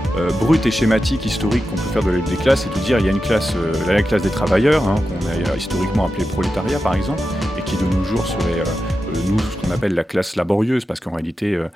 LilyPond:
<<
  \new Staff \with { instrumentName = "Analog synth lead" } { \time 4/4 \key d \major \tempo 4 = 122 cis''2 r4. b'8 | a'4 cis''8 d''8 d''4. a'8 | b'2 r4. b'8~ | b'8 r8 a'4 cis''8 d''4 b'8 |
cis''2. r4 | }
  \new Staff \with { instrumentName = "String machine" } { \time 4/4 \key d \major << { <a a'>1~ | <a a'>1 | <g g'>1 | <a a'>1~ |
<a a'>1 | } \\ { <e cis'>1 | <fis d'>1 | <d b>1 | <fis d'>1 |
<e cis'>1 | } >> }
  \new Staff \with { instrumentName = "Synth arpeggio sound" } { \clef bass \time 4/4 \key d \major a,16 e,16 a16 b,16 a,16 a,16 cis16 a,16 a,16 e,16 g,16 a,16 g,16 e16 cis16 a,16 | d16 a,16 d'16 e16 d16 d16 fis16 d16 d16 a,16 d'16 e16 d16 d16 fis16 d16 | g16 d16 g'16 a16 g16 g16 b16 g16 g16 d16 g'16 a16 g16 g16 b16 g16 | d16 a,16 d'16 e16 d16 d16 fis16 d16 d16 a,16 d'16 e16 d16 d16 fis16 d16 |
a,16 e,16 a16 b,16 a,16 a,16 cis16 a,16 a,16 e,16 a16 b,16 a,16 a,16 cis16 a,16 | }
  \new Staff \with { instrumentName = "Fingered electric bass" } { \clef bass \time 4/4 \key d \major r8 a,,16 a,,16 r8 a,,16 a,,16 r8 a,,16 a,,16 r8 a,,16 a,,16 | r8 d,16 d,16 r8 d,16 d,16 r8 d,16 d,16 r8 d,16 d,16 | r8 g,,16 g,,16 r8 g,,16 g,,16 r8 g,,16 g,,16 r8 g,,16 g,,16 | r8 d,16 d,16 r8 d,16 d,16 r8 d,16 d,16 r8 d,16 d,16 |
r8 a,,16 a,,16 r8 a,,16 a,,16 r8 a,,16 a,,16 r8 a,,16 a,,16 | }
  \new DrumStaff \with { instrumentName = "Drums" } \drummode { \time 4/4 <hh bd>16 hh16 hho16 hh16 <hc hh bd sn>16 hh16 hho16 hh16 <hh bd>16 hh16 hho16 hh16 <hc hh bd sn>16 hh16 hho16 hh16 | <hh bd>16 hh16 hho16 hh16 <hc hh bd sn>16 hh16 <hc hho>16 hh16 <hh bd>16 hh16 hho16 hh16 <hc hh bd sn>16 hh16 hho16 hh16 | <hh bd>16 hh16 hho16 hh16 <hc hh bd sn>16 hh16 hho16 hh16 <hh bd>16 hh16 hho16 hh16 <hc hh bd sn>16 hh16 hho16 hh16 | <hh bd>16 hh16 hho16 hh16 <hc hh bd sn>16 hh16 <hc hho>16 hh16 <hh bd>16 hh16 hho16 hh16 <hc hh bd sn>16 hh16 hho16 hh16 |
<hh bd>16 hh16 hho16 hh16 <hc hh bd sn>16 hh16 hho16 hh16 <hh bd>16 hh16 hho16 hh16 <hc hho bd sn>16 hh16 <hho tommh>16 <hh toml>16 | }
>>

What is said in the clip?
euh, brute et schématique historique qu'on peut faire de la lutte des classes et de dire il y a une classe, la classe des travailleurs, hein, qu'on a historiquement appelé le prolétariat par exemple, et qui de nos jours serait nous ce qu'on appelle la classe laborieuse, parce qu'en réalité,